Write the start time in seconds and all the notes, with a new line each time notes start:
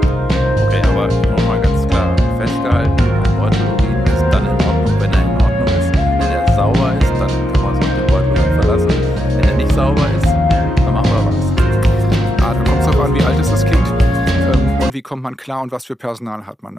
Already playing: D#4 F4 A#4 C5
0.02 C2 D#4 F4 A#4, kick, closed hi-hat
0.06 A#3
0.29 C2 C3 A#3 D#4 F4 C5, snare, closed hi-hat
0.56 G#1 D#4 F4, closed hi-hat
0.60 A#3
0.70 closed hi-hat
0.83 A#1 A#2 G#3 C#4 F4 G#4 A#4 C5, kick, closed hi-hat
1.09 A#1 C#4 F4, closed hi-hat
1.14 G#3
1.24 kick
1.37 A#1 A#2 G#3 C#4 F4, snare, closed hi-hat
1.63 C#2 G#3 C#4 F4, kick, snare, closed hi-hat
1.90 F2 A#2 G#3 C#4 F4 G#4 C5, kick, closed hi-hat
2.17 A#2 G#3 C#4 F4, kick, closed hi-hat
2.44 A#2 G#3 C#4 F4, snare
2.70 F#1 G#3 C#4 F4, mid tom
2.85 floor tom
2.97 G#1 G#2 C3 F#3 A#3 C4 F4 F#4 A#4 F5, kick, closed hi-hat
3.24 G#1 C4 F4, kick, closed hi-hat
3.28 F#3
3.52 G#2 F#3 C4 F4 C5, snare, closed hi-hat
3.78 C2 F#3 C4 F4 C#5, kick, closed hi-hat
4.04 D#2 G#2 F#3 B3 C4 F4 F#4 A#4 C5, kick, closed hi-hat
4.09 C4 F4
4.32 C2 C4 F4 G#4, kick, closed hi-hat
4.36 F#3
4.59 D#2 G#2 F#3 C4 F4 A#4, snare, closed hi-hat
4.86 G#1 F#3 C4 F4 C#5, closed hi-hat
5.00 closed hi-hat
5.12 A#1 A#2 C#3 G#3 C#4 F4 G#4 C#5, kick, closed hi-hat
5.39 A#1 G#3 C#4 F4 C#5, kick, closed hi-hat
5.66 F2 A#2 G#3 C#4 F4, snare, closed hi-hat
5.93 C#2 G#3 C#4 F4 F5, kick, snare, closed hi-hat
6.19 A#2 G#3 C#4 F4 G#4 C5, closed hi-hat
6.24 F4
6.47 G#1 G#3 C#4 F4, kick, closed hi-hat
6.74 A#1 A#2 G#3 C#4 F4, snare, closed hi-hat
7.00 C2 C3 F3 A#3 D#4 F4 A#4 C5, kick, closed hi-hat
7.04 F3
7.15 closed hi-hat
7.27 C3 F3 A#3 D#4, closed hi-hat
7.54 C2 A#3 D#4, kick, closed hi-hat
7.59 F3
7.81 C3 F3 A#3 D#4 C5, snare, closed hi-hat
8.09 C2 F3 A#3 D#4 C#5, kick, snare, closed hi-hat
8.35 D#2 C3 F3 A#3 D#4 F4 A#4 C5, kick, closed hi-hat
8.39 D#4
8.62 F2 A#3 D#4 G#4, kick, closed hi-hat
8.66 F3
8.89 C2 C3 F3 A#3 D#4 A#4, snare, closed hi-hat
9.03 closed hi-hat
9.15 C2 F3 A#3 D#4 C#5, closed hi-hat
9.30 closed hi-hat
9.42 C#2 C3 C#3 F3 C4 D#4 F4 G#4 C#5, kick, closed hi-hat
9.69 C#2 F3 C4 D#4 C#5, kick, closed hi-hat
9.96 G#1 C#3 F3 C4 D#4, snare, closed hi-hat
10.23 D#2 F3 C4 D#4 F5, kick, closed hi-hat
10.49 C#3 F3 C4 D#4 F4 G#4 C5, kick, closed hi-hat
10.54 D#4
10.76 C2 F3 C4 D#4, kick, closed hi-hat
11.03 G#1 C#3 F3 C4 D#4, snare, closed hi-hat
11.17 closed hi-hat
11.30 F#1 F3 C4 D#4, open hi-hat
11.57 G#1 G#2 C3 F#3 A#3 C4 F4 F#4 A#4 C5 F5, kick, closed hi-hat, shaker
11.72 shaker
11.85 G#1 C4 F4, kick, closed hi-hat, shaker
11.89 F#3
12.00 shaker
12.12 G#2 F#3 C4 F4 C5, snare, closed hi-hat, shaker
12.26 shaker
12.38 C2 F#3 C4 F4 C#5, kick, snare, closed hi-hat
12.53 shaker
12.65 D#2 G#2 F#3 C4 F4 F#4 A#4 C5, kick, closed hi-hat, shaker
12.69 F4
12.80 shaker
12.92 C2 C4 F4 G#4, kick, closed hi-hat
12.96 F#3
13.06 shaker
13.19 D#2 G#2 F#3 C4 F4 A#4, snare, closed hi-hat, shaker
13.33 closed hi-hat, shaker
13.46 G#1 F#3 C4 F4 C#5, closed hi-hat, shaker
13.60 shaker
13.72 A#1 A#2 C#3 G#3 C#4 F4 G#4 C#5, kick, closed hi-hat, shaker
13.87 shaker
13.99 A#1 G#3 C#4 F4 C#5, kick, closed hi-hat, shaker
14.14 shaker
14.26 F2 A#2 G#3 C#4 F4, snare, closed hi-hat, shaker
14.41 shaker
14.53 C#2 G#3 C#4 F4 F5, kick, closed hi-hat
14.68 shaker
14.79 A#2 G#3 C#4 F4 G#4 C5, closed hi-hat, shaker
14.84 F4